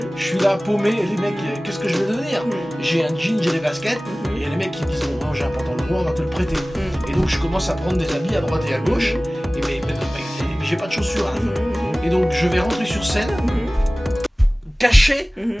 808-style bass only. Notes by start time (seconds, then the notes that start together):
4.25 C#2
4.44 G#2
4.83 C#2
5.21 G#2
5.40 C#2
5.69 E3
5.79 C#2
6.36 C#2
6.75 C#2
6.94 C#2
7.13 C#2
7.33 A1
7.71 C#2
7.90 A1
8.29 A2
8.48 A2
8.86 A1
9.44 A1
9.83 A2
10.40 C#2
10.60 G#2
10.98 C#2
11.37 G#2
11.56 C#2
11.85 E3
11.94 C#2
12.52 C#2
12.90 C#2
13.10 C#2
13.29 C#2
13.48 A1
13.86 C#2
14.06 A1